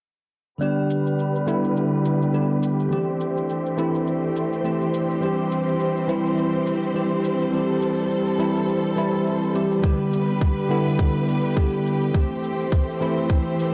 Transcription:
0.58 tine electric piano D3 G3 B3, string section D3 G3 B3 G4 B4, singing bowl D4 D5, cabasa
0.62 tine electric piano G4
0.90 cabasa
1.07 cabasa
1.19 cabasa
1.36 cabasa
1.46 tine electric piano D3 G3 B3 E4, cabasa
1.64 cabasa
1.77 cabasa
2.05 cabasa
2.22 cabasa
2.33 tine electric piano D3 G3 B3 G4, cabasa
2.63 cabasa
2.80 cabasa
2.89 tine electric piano E3 A3 C4 G4, string section E3 A3 C4 C5, cabasa
3.21 cabasa
3.37 cabasa
3.49 cabasa
3.66 cabasa
3.77 tine electric piano E3 A3 C4 E4, cabasa
3.95 cabasa
4.07 cabasa
4.36 cabasa
4.53 cabasa
4.63 tine electric piano E3 A3 C4 G4, cabasa
4.81 cabasa
4.94 cabasa
5.11 cabasa
5.20 tine electric piano E3 G3 C4 G4, string section G3, cabasa
5.52 cabasa
5.68 cabasa
5.80 cabasa
5.97 cabasa
6.07 tine electric piano E3 G3 C4 E4, cabasa
6.26 cabasa
6.38 cabasa
6.67 cabasa
6.84 cabasa
6.94 tine electric piano E3 G3 C4 G4, cabasa
7.24 cabasa
7.41 cabasa
7.51 tine electric piano E3 G3 C4 G4, string section A4, cabasa
7.82 cabasa
7.99 cabasa
8.11 cabasa
8.28 cabasa
8.38 tine electric piano E3 G3 C4 E4, cabasa
8.56 cabasa
8.69 cabasa
8.96 tine electric piano E3 G3 C4 E4, cabasa
9.14 cabasa
9.26 cabasa
9.43 cabasa
9.54 tine electric piano E3 G3 C4 G4, cabasa
9.72 cabasa
9.82 tine electric piano D3 G3 B3 G4, string section D3 B3 G4 B4, kick, cabasa
10.13 cabasa
10.29 cabasa
10.41 kick, cabasa
10.59 cabasa
10.69 tine electric piano D3 G3 B3 E4, cabasa
10.87 cabasa
10.99 kick, cabasa
11.28 cabasa
11.45 cabasa
11.55 tine electric piano D3 G3 B3 G4, kick, cabasa
11.86 cabasa
12.03 cabasa
12.12 tine electric piano E3 A3 C4 G4, string section E3 A3 C4 C5, kick, cabasa
12.44 cabasa
12.61 cabasa
12.72 kick, cabasa
12.90 cabasa
13.00 tine electric piano E3 A3 C4 E4, cabasa
13.18 cabasa
13.30 kick, cabasa
13.60 cabasa

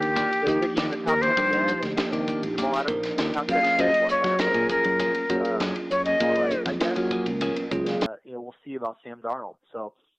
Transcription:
Already playing: tine electric piano F3 A#3 D4 D#4 A#4, flute G4
0.00 fretless electric bass D#2, muted clean electric guitar stroke, ride
0.16 clean electric guitar F3 A#3 D4 G4, kick, hi-hat pedal, ride
0.32 muted clean electric guitar stroke, ride
0.46 fretless electric bass D#3, tine electric piano F3 A#3 D4 D#4 G4, muted clean electric guitar stroke, kick, hi-hat pedal
0.62 muted fretless electric bass stroke, ride
0.76 fretless electric bass D#2, clean electric guitar F3 A#3 D4 G4, snare, hi-hat pedal, ride
0.92 muted clean electric guitar stroke, ride
1.06 fretless electric bass D#2, flute A#4, muted clean electric guitar stroke, hi-hat pedal
1.22 clean electric guitar A#3 D4 G4, flute C5, ride
1.37 fretless electric bass G2, clean electric guitar F3 A#3 D4 G4, tine electric piano F3 A#3 D4 D#4 G4, kick, hi-hat pedal, ride
1.53 muted clean electric guitar stroke, ride
1.68 muted clean electric guitar stroke, hi-hat pedal
1.83 fretless electric bass D2, kick, snare, ride
1.97 tine electric piano F3 A#3 D4 D#4 G4, muted clean electric guitar stroke, snare, hi-hat pedal, ride
2.12 fretless electric bass D#3, clean electric guitar A#3 D4 G4, ride
2.28 clean electric guitar F3 A#3 D4 G4, kick, hi-hat pedal
2.42 fretless electric bass A#1, muted clean electric guitar stroke, ride
2.58 clean electric guitar F3 A#3 D4 G4, kick, hi-hat pedal, ride
2.73 muted clean electric guitar stroke, snare, ride
2.87 fretless electric bass A#1, tine electric piano F3 A#3 D4 D#4 A#4, muted clean electric guitar stroke, kick, hi-hat pedal
3.03 snare, ride
3.18 fretless electric bass D#2, clean electric guitar F3 A#3 D4 G4, snare, hi-hat pedal, ride
3.33 muted clean electric guitar stroke, ride
3.48 fretless electric bass F#2, tine electric piano F#3 A#3 C#4 F4 G#4, flute F5, muted clean electric guitar stroke, kick, hi-hat pedal
3.63 clean electric guitar A#3 C#4 G#4, muted fretless electric bass stroke, snare, ride
3.78 fretless electric bass F#2, clean electric guitar F3 A#3 C#4 G#4, flute D#5, hi-hat pedal, ride
3.94 muted clean electric guitar stroke, ride
4.08 flute C#5, muted fretless electric bass stroke, muted clean electric guitar stroke, hi-hat pedal
4.24 fretless electric bass F#3, kick, snare, ride
4.39 tine electric piano F#3 A#3 C#4 F4 G#4, flute A#4, muted clean electric guitar stroke, snare, hi-hat pedal, ride
4.54 fretless electric bass A#2, clean electric guitar A#3 C#4 G#4, ride
4.69 clean electric guitar F3 A#3 C#4 G#4, flute A#4, kick, hi-hat pedal
4.84 fretless electric bass F#2, muted clean electric guitar stroke, ride
4.99 clean electric guitar F3 A#3 C#4 G#4, kick, hi-hat pedal, ride
5.14 muted clean electric guitar stroke, ride
5.29 fretless electric bass F#3, tine electric piano F#3 A#3 C#4 F4 G#4, muted clean electric guitar stroke, kick, hi-hat pedal
5.45 muted fretless electric bass stroke, ride
5.60 fretless electric bass F#2, clean electric guitar F3 A#3 C#4 G#4, snare, hi-hat pedal, ride
5.76 muted clean electric guitar stroke, ride
5.91 fretless electric bass F#2, flute C#5, muted clean electric guitar stroke, hi-hat pedal
6.05 clean electric guitar A#3 C#4 G#4, flute D#5, ride
6.20 fretless electric bass A#2, clean electric guitar F3 A#3 C#4 G#4, tine electric piano F#3 A#3 C#4 F4 G#4, kick, hi-hat pedal, ride
6.35 muted clean electric guitar stroke, ride
6.51 muted clean electric guitar stroke, hi-hat pedal
6.66 fretless electric bass F2, kick, snare, ride
6.80 tine electric piano F#3 A#3 C#4 F4 A#4, muted clean electric guitar stroke, snare, hi-hat pedal, ride
6.96 fretless electric bass F#3, clean electric guitar A#3 C#4 G#4, ride
7.11 clean electric guitar F3 A#3 C#4 G#4, kick, hi-hat pedal
7.26 fretless electric bass C#2, muted clean electric guitar stroke, ride
7.41 clean electric guitar F3 A#3 C#4 G#4, kick, hi-hat pedal, ride
7.56 muted clean electric guitar stroke, ride
7.71 fretless electric bass C#2, tine electric piano F#3 A#3 C#4 F4 G#4, muted clean electric guitar stroke, kick, hi-hat pedal
7.86 snare, ride
8.01 fretless electric bass C2, clean electric guitar F3 A#3 C#4 G#4, snare, hi-hat pedal, ride

